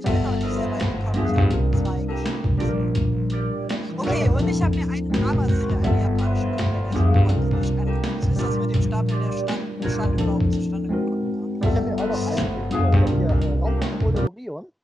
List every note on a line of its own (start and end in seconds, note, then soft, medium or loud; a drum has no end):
0.04 0.57 G1 medium
0.04 0.77 G3 loud
0.04 0.78 B3 medium
0.04 0.79 F4 medium
0.04 0.79 E5 medium
0.04 kick loud
0.04 closed hi-hat medium
0.04 crash medium
0.09 0.80 A4 loud
0.41 1.11 D3 medium
0.41 1.11 F3 medium
0.41 1.11 B3 medium
0.41 0.57 E4 medium
0.41 1.11 F4 medium
0.41 0.58 A#4 medium
0.41 0.59 D#5 medium
0.41 closed hi-hat medium
0.57 0.77 F4 medium
0.57 0.77 B4 medium
0.57 0.77 E5 medium
0.79 1.11 G1 loud
0.79 muted clean electric guitar stroke soft
0.79 snare loud
0.79 closed hi-hat medium
1.13 1.38 F2 medium
1.13 1.48 G3 medium
1.13 1.51 B3 medium
1.13 1.50 D4 medium
1.13 1.51 F4 medium
1.13 1.38 G#4 medium
1.13 1.39 B4 medium
1.13 1.39 F5 medium
1.13 closed hi-hat medium
1.18 1.53 G#4 loud
1.36 1.50 G2 medium
1.36 kick loud
1.49 2.47 G3 medium
1.49 2.48 C4 medium
1.49 2.48 D4 medium
1.49 2.49 F4 medium
1.49 closed hi-hat medium
1.53 2.15 C2 medium
1.53 2.50 A#4 medium
1.72 1.84 A#2 medium
1.72 1.84 D3 medium
1.72 1.84 G3 medium
1.72 1.84 D4 medium
1.72 kick medium
1.85 closed hi-hat medium
2.08 2.37 D3 medium
2.08 2.37 G3 medium
2.08 2.37 A#3 medium
2.08 2.37 G4 medium
2.23 muted clean electric guitar stroke soft
2.23 snare loud
2.23 closed hi-hat medium
2.44 2.58 C2 medium
2.44 kick medium
2.58 2.92 A#1 medium
2.58 3.88 G3 medium
2.58 3.89 A#3 medium
2.58 3.89 D4 medium
2.58 3.90 F4 medium
2.58 2.77 G4 medium
2.58 2.78 A#4 medium
2.58 2.78 D5 medium
2.58 closed hi-hat medium
2.63 2.69 A4 medium
2.69 3.94 A#4 medium
2.95 3.47 A#1 medium
2.95 kick medium
2.95 closed hi-hat medium
3.30 3.66 G4 medium
3.30 3.66 A#4 medium
3.30 3.66 D5 medium
3.30 closed hi-hat medium
3.69 muted clean electric guitar stroke soft
3.69 snare loud
3.69 closed hi-hat medium
4.02 4.39 G3 medium
4.02 4.40 A#3 medium
4.02 4.39 D4 medium
4.02 4.41 F4 medium
4.02 4.28 G4 medium
4.02 4.28 A#4 medium
4.02 closed hi-hat medium
4.06 4.25 A#1 medium
4.06 4.41 A#4 medium
4.06 4.29 D5 medium
4.25 4.39 A#2 medium
4.25 kick loud
4.38 5.04 F3 medium
4.38 5.05 C4 medium
4.38 5.05 D4 medium
4.38 5.06 E4 medium
4.38 closed hi-hat medium
4.42 5.04 D2 medium
4.42 5.06 A4 medium
4.62 kick medium
4.73 closed hi-hat medium
5.10 5.76 G#3 medium
5.10 5.77 C4 medium
5.10 5.77 D#4 medium
5.10 5.78 F#4 medium
5.10 muted clean electric guitar stroke soft
5.14 5.34 G#1 medium
5.14 5.78 A#4 medium
5.14 snare loud
5.14 closed hi-hat medium
5.33 5.47 A#1 medium
5.33 kick medium
5.48 5.67 C4 medium
5.48 5.68 F#4 medium
5.48 5.68 A#4 medium
5.48 kick medium
5.48 closed hi-hat medium
5.70 5.83 F#1 medium
5.70 kick loud
5.83 6.36 G1 loud
5.83 6.56 G3 medium
5.83 6.57 B3 medium
5.83 6.58 F4 medium
5.83 6.57 E5 medium
5.83 kick loud
5.83 closed hi-hat medium
5.87 6.58 A4 loud
6.19 6.89 D3 medium
6.19 6.89 F3 medium
6.19 6.89 B3 medium
6.19 6.89 F4 medium
6.19 6.55 F4 medium
6.19 6.55 B4 medium
6.19 closed hi-hat medium
6.23 6.56 E5 medium
6.58 6.90 G1 loud
6.58 muted clean electric guitar stroke soft
6.58 snare loud
6.58 closed hi-hat medium
6.91 7.27 G3 medium
6.91 7.29 B3 medium
6.91 7.29 D4 medium
6.91 7.30 F4 medium
6.91 7.17 G#4 medium
6.91 closed hi-hat medium
6.95 7.15 F2 loud
6.95 7.31 G#4 medium
6.95 7.18 B4 medium
6.95 7.18 F5 medium
7.14 7.28 G2 medium
7.14 kick loud
7.28 8.26 G3 medium
7.28 8.26 C4 medium
7.28 8.27 D4 medium
7.28 8.28 F4 medium
7.28 closed hi-hat medium
7.32 7.94 C2 loud
7.32 7.39 A4 medium
7.39 8.31 A#4 medium
7.51 7.62 A#2 medium
7.51 7.62 D3 medium
7.51 7.62 G3 medium
7.51 7.62 D4 medium
7.51 kick medium
7.63 closed hi-hat medium
7.86 8.16 D3 medium
7.86 8.16 G3 medium
7.86 8.16 A#3 medium
7.86 8.16 G4 medium
8.02 muted clean electric guitar stroke soft
8.02 snare loud
8.02 closed hi-hat medium
8.23 8.36 C2 medium
8.23 kick medium
8.36 9.66 G3 medium
8.36 9.67 A#3 medium
8.36 9.68 D4 medium
8.36 8.57 F4 medium
8.36 9.68 F4 medium
8.36 8.57 G4 medium
8.36 8.57 D5 medium
8.36 closed hi-hat medium
8.40 8.71 A#1 medium
8.40 9.69 A#4 medium
8.74 9.25 A#1 loud
8.74 kick loud
8.74 closed hi-hat medium
9.09 9.44 F4 medium
9.09 9.45 G4 medium
9.09 9.45 D5 medium
9.09 closed hi-hat medium
9.48 snare loud
9.48 closed hi-hat medium
9.80 10.17 G3 medium
9.80 10.18 A#3 medium
9.80 10.17 D4 medium
9.80 10.06 F4 medium
9.80 10.19 F4 medium
9.80 10.07 G4 medium
9.80 closed hi-hat medium
9.85 10.03 A#1 medium
9.85 10.20 A#4 medium
9.85 10.07 D5 medium
10.04 10.17 A#2 medium
10.04 kick loud
10.16 10.82 F3 medium
10.16 10.83 C4 medium
10.16 10.83 D4 medium
10.16 10.84 E4 medium
10.16 closed hi-hat medium
10.21 10.82 D2 medium
10.21 10.84 A4 medium
10.40 kick medium
10.53 closed hi-hat medium
10.89 11.55 G#3 medium
10.89 11.55 C4 medium
10.89 11.56 D#4 medium
10.89 11.56 F#4 medium
10.93 11.57 A#4 medium
11.61 12.14 G1 medium
11.61 12.34 G3 loud
11.61 12.35 B3 medium
11.61 12.36 F4 medium
11.61 12.35 E5 medium
11.61 kick loud
11.61 closed hi-hat medium
11.66 12.37 A4 loud
11.98 12.67 D3 medium
11.98 12.67 F3 medium
11.98 12.67 B3 medium
11.98 12.67 F4 medium
11.98 12.33 F4 medium
11.98 12.34 B4 medium
11.98 12.34 E5 medium
11.98 closed hi-hat medium
12.37 12.68 G1 medium
12.37 muted clean electric guitar stroke soft
12.37 snare loud
12.37 closed hi-hat medium
12.70 13.04 G3 medium
12.70 13.07 B3 medium
12.70 13.07 D4 medium
12.70 13.08 F4 medium
12.70 12.90 G#4 medium
12.70 12.91 B4 medium
12.70 12.91 F5 medium
12.70 closed hi-hat medium
12.74 12.94 F2 medium
12.74 13.09 G#4 medium
12.93 13.06 G2 medium
12.93 kick loud
13.05 14.04 G3 medium
13.05 14.05 C4 medium
13.05 14.05 D4 medium
13.05 14.06 F4 medium
13.05 closed hi-hat medium
13.10 13.72 C2 medium
13.10 14.06 A#4 medium
13.28 13.40 A#2 medium
13.28 13.40 D3 medium
13.28 13.40 G3 medium
13.28 13.40 D4 medium
13.28 kick medium
13.42 closed hi-hat medium
13.65 13.94 D3 medium
13.65 13.95 G3 medium
13.65 13.95 A#3 medium
13.65 13.95 G4 medium
13.80 muted clean electric guitar stroke soft
13.80 snare loud
13.80 closed hi-hat medium
14.00 14.14 C2 medium
14.00 kick loud
14.14 14.27 G3 medium
14.14 14.27 A#3 medium
14.14 14.24 C4 medium
14.14 14.27 F4 medium
14.14 14.27 G4 medium
14.14 14.27 A#4 medium
14.14 14.27 D5 medium
14.14 closed hi-hat medium
14.19 14.27 A#1 medium
14.19 14.27 A#4 medium
14.23 14.27 D4 medium